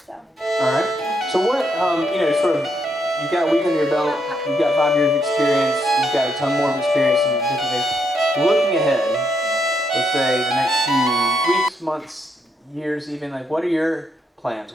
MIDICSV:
0, 0, Header, 1, 2, 480
1, 0, Start_track
1, 0, Tempo, 810811
1, 243, Time_signature, 3, 2, 24, 8
1, 2641, Tempo, 779221
1, 7090, End_track
2, 0, Start_track
2, 0, Title_t, "Violin"
2, 0, Program_c, 0, 40
2, 236, Note_on_c, 0, 69, 64
2, 236, Note_on_c, 0, 76, 71
2, 574, Note_off_c, 0, 69, 0
2, 574, Note_off_c, 0, 76, 0
2, 601, Note_on_c, 0, 80, 73
2, 714, Note_on_c, 0, 78, 61
2, 720, Note_off_c, 0, 80, 0
2, 959, Note_off_c, 0, 78, 0
2, 963, Note_on_c, 0, 76, 65
2, 1200, Note_on_c, 0, 74, 71
2, 1202, Note_off_c, 0, 76, 0
2, 1565, Note_on_c, 0, 78, 66
2, 1567, Note_off_c, 0, 74, 0
2, 1680, Note_on_c, 0, 76, 74
2, 1687, Note_off_c, 0, 78, 0
2, 2042, Note_off_c, 0, 76, 0
2, 2047, Note_on_c, 0, 74, 63
2, 2158, Note_on_c, 0, 73, 62
2, 2165, Note_off_c, 0, 74, 0
2, 2397, Note_off_c, 0, 73, 0
2, 2401, Note_on_c, 0, 71, 65
2, 2638, Note_off_c, 0, 71, 0
2, 2640, Note_on_c, 0, 74, 75
2, 3121, Note_on_c, 0, 76, 79
2, 3122, Note_on_c, 0, 69, 65
2, 3123, Note_off_c, 0, 74, 0
2, 3465, Note_off_c, 0, 69, 0
2, 3481, Note_off_c, 0, 76, 0
2, 3493, Note_on_c, 0, 80, 77
2, 3610, Note_on_c, 0, 78, 66
2, 3611, Note_off_c, 0, 80, 0
2, 3849, Note_on_c, 0, 76, 70
2, 3853, Note_off_c, 0, 78, 0
2, 4087, Note_off_c, 0, 76, 0
2, 4090, Note_on_c, 0, 74, 81
2, 4445, Note_off_c, 0, 74, 0
2, 4466, Note_on_c, 0, 80, 78
2, 4577, Note_off_c, 0, 80, 0
2, 4579, Note_on_c, 0, 78, 82
2, 4926, Note_off_c, 0, 78, 0
2, 4930, Note_on_c, 0, 76, 81
2, 5046, Note_off_c, 0, 76, 0
2, 5051, Note_on_c, 0, 74, 80
2, 5282, Note_off_c, 0, 74, 0
2, 5290, Note_on_c, 0, 73, 76
2, 5520, Note_off_c, 0, 73, 0
2, 5529, Note_on_c, 0, 76, 89
2, 6001, Note_off_c, 0, 76, 0
2, 6004, Note_on_c, 0, 78, 87
2, 6354, Note_off_c, 0, 78, 0
2, 6364, Note_on_c, 0, 80, 85
2, 6479, Note_on_c, 0, 81, 96
2, 6482, Note_off_c, 0, 80, 0
2, 6598, Note_off_c, 0, 81, 0
2, 6609, Note_on_c, 0, 83, 81
2, 6713, Note_on_c, 0, 85, 89
2, 6723, Note_off_c, 0, 83, 0
2, 6942, Note_on_c, 0, 83, 92
2, 6957, Note_off_c, 0, 85, 0
2, 7090, Note_off_c, 0, 83, 0
2, 7090, End_track
0, 0, End_of_file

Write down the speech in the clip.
So All right. So what um, you know, sort of, you've got a week under your belt. You've got five years of experience. You've got a ton more of experience, some different things. Looking ahead, let's say the next few weeks, months, years, even like, what are your plans?